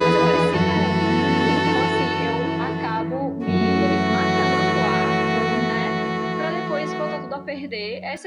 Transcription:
0.00 0.50 E2 medium
0.00 3.19 E3 medium
0.00 0.57 A3 soft
0.00 0.32 D4 soft
0.00 0.11 E4 soft
0.00 0.55 G#4 medium
0.00 0.57 A4 soft
0.00 0.56 B4 medium
0.11 0.45 E4 soft
0.32 0.54 D4 soft
0.54 3.42 F#2 soft
0.54 2.93 F#4 soft
0.54 2.94 A4 medium
0.76 1.12 A3 soft
0.99 1.36 E4 soft
1.23 1.60 C#4 soft
1.46 1.83 A4 soft
1.70 2.08 E4 soft
1.94 2.33 A4 soft
2.19 2.58 C#4 soft
2.44 2.84 E4 soft
2.69 3.10 A4 soft
2.94 3.36 E4 soft
3.21 3.47 C#4 soft
3.46 7.12 F#2 soft
3.46 7.12 E3 medium
3.46 7.11 A3 soft
3.46 7.12 F#4 medium
3.54 7.19 F#3 soft
3.61 7.26 A3 soft
3.68 7.33 C#4 soft
3.75 7.40 E4 soft
3.82 7.47 C#5 soft

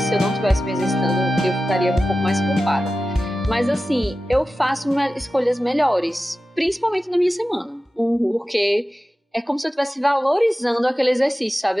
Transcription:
0.00 1.95 C3 medium
0.00 1.97 C3 medium
0.00 4.28 G3 medium
0.00 0.21 A#3 soft
0.00 1.08 D#4 medium
0.00 1.94 D#4 medium
0.00 0.50 A#4 medium
0.00 4.28 A#4 medium
0.00 0.54 G5 medium
0.20 2.57 A#3 soft
0.20 snare medium
0.20 closed hi-hat medium
0.50 1.39 A#4 medium
0.50 kick medium
0.50 closed hi-hat soft
0.79 3.15 G3 medium
0.79 1.73 G5 loud
0.79 closed hi-hat medium
1.09 1.67 D#4 medium
1.09 closed hi-hat soft
1.38 2.86 A#4 medium
1.38 snare loud
1.38 closed hi-hat medium
1.68 2.03 D#4 medium
1.68 2.02 F5 medium
1.68 closed hi-hat soft
1.97 4.30 G2 medium
1.97 4.32 G2 medium
1.97 4.30 F4 medium
1.97 2.61 G5 loud
1.97 kick medium
1.97 closed hi-hat medium
2.28 3.44 D4 medium
2.28 closed hi-hat medium
2.56 4.91 A#3 medium
2.56 3.16 F5 medium
2.56 snare medium
2.56 closed hi-hat medium
2.86 3.74 A#4 medium
2.86 closed hi-hat soft
3.16 5.50 F3 medium
3.16 4.01 D5 medium
3.16 kick medium
3.16 closed hi-hat medium
3.44 4.04 D4 medium
3.44 kick medium
3.44 closed hi-hat soft
3.74 5.21 A#4 medium
3.74 snare loud
3.74 closed hi-hat soft
4.03 4.62 D4 medium
4.03 kick medium
4.03 closed hi-hat soft
4.32 8.99 A#2 medium
4.32 6.68 A#2 medium
4.32 8.99 F3 medium
4.32 8.99 D4 medium
4.32 8.99 A#4 medium
4.32 kick loud
4.32 closed hi-hat medium
4.62 5.79 D4 medium
4.62 closed hi-hat soft
4.90 7.27 A#3 soft
4.90 5.54 A#4 medium
4.90 snare loud
4.90 closed hi-hat medium
5.20 6.09 A#4 medium
5.20 kick medium
5.20 closed hi-hat soft
5.49 7.85 F3 medium
5.49 6.10 D5 loud
5.49 closed hi-hat soft
5.80 6.39 D4 medium
5.80 closed hi-hat soft
6.08 7.56 A#4 medium
6.08 6.71 C5 medium
6.08 snare medium
6.08 closed hi-hat medium
6.38 6.98 D4 soft
6.38 closed hi-hat soft
6.67 9.59 A#2 medium
6.67 8.45 A#4 medium
6.67 kick medium
6.67 closed hi-hat medium
6.98 8.15 D4 soft
6.98 closed hi-hat soft
7.26 9.59 A#3 soft
7.26 snare medium
7.26 closed hi-hat medium
7.56 8.44 A#4 soft
7.56 closed hi-hat soft
7.85 9.59 F3 medium
7.85 kick medium
7.85 closed hi-hat medium
8.14 8.73 D4 soft
8.14 kick medium
8.14 closed hi-hat soft
8.43 9.59 A#4 soft
8.43 snare medium
8.43 closed hi-hat medium
8.74 9.59 D4 medium
8.74 closed hi-hat soft

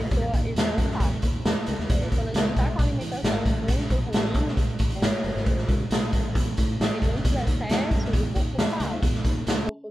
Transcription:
0.11 0.28 E2 loud
0.11 kick loud
0.11 closed hi-hat medium
0.34 0.51 D#2 medium
0.34 kick medium
0.34 closed hi-hat medium
0.55 0.72 E2 medium
0.55 snare loud
0.55 closed hi-hat loud
0.78 0.95 F#2 medium
0.78 kick medium
0.78 closed hi-hat medium
0.91 snare soft
1.00 1.17 E2 medium
1.00 kick medium
1.00 closed hi-hat medium
1.22 1.40 D#2 medium
1.22 kick medium
1.22 closed hi-hat medium
1.45 1.53 E2 medium
1.45 snare loud
1.45 closed hi-hat medium
1.66 1.76 C#2 medium
1.66 closed hi-hat medium
1.79 1.87 D#2 medium
1.79 snare soft
1.90 2.06 E2 loud
1.90 kick loud
1.90 closed hi-hat medium
2.01 snare soft
2.12 2.29 D#2 medium
2.12 kick medium
2.12 closed hi-hat medium
2.34 2.51 C#2 medium
2.34 snare loud
2.34 closed hi-hat medium
2.57 2.73 B1 medium
2.57 kick medium
2.57 closed hi-hat medium
2.79 2.96 B1 medium
2.79 kick medium
2.79 closed hi-hat medium
3.01 3.18 E3 medium
3.01 closed hi-hat medium
3.12 closed hi-hat medium
3.23 3.40 G#1 loud
3.23 snare loud
3.23 closed hi-hat medium
3.46 3.79 A1 medium
3.46 kick medium
3.46 closed hi-hat medium
3.68 kick loud
3.68 closed hi-hat loud
3.80 snare soft
3.90 4.07 B1 medium
3.90 kick medium
3.90 closed hi-hat medium
4.12 4.35 A1 medium
4.12 snare loud
4.12 closed hi-hat medium
4.34 4.57 B1 medium
4.34 kick medium
4.34 closed hi-hat medium
4.48 snare soft
4.57 4.74 C#2 medium
4.57 kick loud
4.57 closed hi-hat medium
4.79 4.96 A1 medium
4.79 kick medium
4.79 closed hi-hat medium
4.90 closed hi-hat medium
5.02 5.10 G#1 medium
5.02 snare loud
5.02 closed hi-hat medium
5.24 5.33 F#1 medium
5.24 open hi-hat medium
5.35 5.44 G#1 medium
5.35 snare soft
5.46 5.63 A1 medium
5.46 kick loud
5.46 closed hi-hat medium
5.58 snare soft
5.69 5.85 C#2 medium
5.69 kick medium
5.69 closed hi-hat medium
5.91 6.08 B1 medium
5.91 snare loud
5.91 closed hi-hat medium
6.13 6.35 A1 medium
6.13 kick medium
6.13 closed hi-hat medium
6.35 6.52 E2 medium
6.35 kick medium
6.35 closed hi-hat medium
6.57 6.75 A2 medium
6.57 kick medium
6.57 closed hi-hat medium
6.80 6.88 A1 medium
6.80 snare loud
6.80 closed hi-hat medium
7.02 7.19 F#1 medium
7.02 kick medium
7.02 closed hi-hat medium
7.16 snare soft
7.25 7.42 E2 loud
7.25 kick loud
7.25 closed hi-hat medium
7.37 snare soft
7.47 7.64 D#2 medium
7.47 kick medium
7.47 closed hi-hat medium
7.69 7.86 E2 medium
7.69 snare loud
7.69 closed hi-hat medium
7.91 8.08 F#2 medium
7.91 kick medium
7.91 closed hi-hat medium
8.05 snare soft
8.13 8.30 E2 loud
8.13 kick loud
8.13 closed hi-hat medium
8.35 8.53 D#2 medium
8.35 kick medium
8.35 closed hi-hat medium
8.58 8.66 E2 medium
8.58 snare loud
8.58 closed hi-hat medium
8.69 closed hi-hat soft
8.80 8.89 C#2 medium
8.80 closed hi-hat medium
8.91 9.00 D#2 medium
9.02 9.19 E2 medium
9.02 kick loud
9.02 closed hi-hat medium
9.14 snare soft
9.25 9.42 D#2 medium
9.25 kick medium
9.25 closed hi-hat medium
9.47 9.64 C#2 medium
9.47 snare loud
9.47 closed hi-hat medium

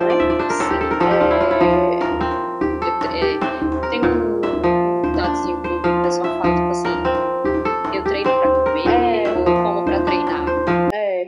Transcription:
0.00 1.53 A#2 medium
0.00 0.99 F3 medium
0.00 0.39 C4 medium
0.00 0.26 A#4 medium
0.00 0.39 C5 medium
0.00 0.19 E5 medium
0.00 0.26 F5 medium
0.00 0.53 G5 medium
0.10 0.29 D5 medium
0.20 1.06 E5 medium
0.20 djembe bass medium
0.30 1.41 D5 medium
0.30 djembe slap soft
0.30 djembe tone medium
0.39 2.07 D4 medium
0.39 1.58 C5 medium
0.50 0.87 A#4 medium
0.60 0.80 A4 medium
0.60 djembe slap medium
0.70 1.10 G4 medium
0.70 djembe slap soft
0.70 djembe bass medium
0.81 1.00 A4 medium
0.81 djembe slap soft
0.91 2.01 A#4 medium
0.91 djembe tone medium
1.00 1.59 F3 medium
1.00 2.07 A4 medium
1.00 djembe slap medium
1.11 2.52 G4 medium
1.21 1.40 F4 medium
1.21 djembe bass medium
1.31 1.50 E4 medium
1.40 2.92 F4 medium
1.51 3.07 E4 medium
1.51 djembe slap soft
1.51 djembe tone medium
1.61 3.95 F3 medium
1.61 djembe bass medium
1.71 djembe slap soft
2.01 2.88 A#4 medium
2.01 djembe slap medium
2.11 djembe tone medium
2.11 djembe bass medium
2.21 3.41 C4 medium
2.31 djembe slap medium
2.41 djembe slap soft
2.61 3.21 G4 medium
2.61 djembe bass medium
2.71 djembe tone soft
2.82 3.89 A4 medium
3.01 djembe slap medium
3.11 djembe slap soft
3.11 djembe bass medium
3.21 4.63 G4 medium
3.21 djembe slap soft
3.31 djembe tone medium
3.41 5.22 C4 medium
3.41 4.61 C5 medium
3.41 djembe slap medium
3.62 djembe bass medium
3.72 djembe slap medium
3.83 5.10 A#4 medium
3.92 djembe slap soft
3.92 djembe tone medium
4.02 6.37 A#2 medium
4.02 djembe bass medium
4.12 djembe slap medium
4.33 djembe slap soft
4.43 5.46 E5 medium
4.43 djembe slap medium
4.53 djembe slap soft
4.53 djembe tone medium
4.53 djembe bass medium
4.64 5.83 F3 medium
4.83 djembe slap soft
5.04 5.64 C5 medium
5.04 djembe bass medium
5.14 djembe slap soft
5.14 djembe tone medium
5.24 6.92 D4 medium
5.24 djembe slap soft
5.44 djembe bass soft
5.64 6.83 C5 medium
5.64 djembe bass soft
5.84 6.43 F3 medium
5.84 6.84 F5 medium
5.84 djembe bass medium
6.04 djembe slap medium
6.24 7.28 E5 medium
6.24 djembe slap medium
6.44 8.78 F3 medium
6.44 djembe bass medium
6.85 7.71 A#4 medium
6.85 djembe slap medium
6.94 djembe tone medium
6.94 djembe bass medium
7.05 8.25 C4 medium
7.15 djembe slap medium
7.25 djembe slap soft
7.45 8.05 G4 medium
7.45 djembe bass medium
7.54 djembe slap soft
7.54 djembe tone soft
7.65 8.72 A4 medium
7.85 djembe slap medium
7.95 djembe slap soft
7.95 djembe bass soft
8.05 9.47 G4 medium
8.05 djembe slap soft
8.15 djembe tone soft
8.24 10.06 C4 medium
8.24 9.44 C5 medium
8.24 djembe slap medium
8.45 djembe bass medium
8.55 djembe slap soft
8.66 9.93 A#4 medium
8.75 djembe slap soft
8.75 djembe tone soft
8.85 10.90 A#2 medium
8.85 djembe bass medium
8.95 djembe slap soft
9.25 10.30 E5 medium
9.25 djembe slap medium
9.35 djembe tone medium
9.35 djembe bass soft
9.46 10.66 F3 medium
9.56 djembe slap medium
9.66 djembe slap soft
9.86 10.47 C5 medium
9.86 djembe bass medium
9.96 djembe slap soft
9.96 djembe tone medium
10.07 10.90 D4 medium
10.27 djembe slap medium
10.37 djembe slap soft
10.37 djembe bass medium
10.47 10.90 C5 medium
10.47 djembe slap soft
10.57 djembe tone medium
10.67 10.90 F3 medium
10.67 10.90 F5 medium
10.67 djembe slap medium

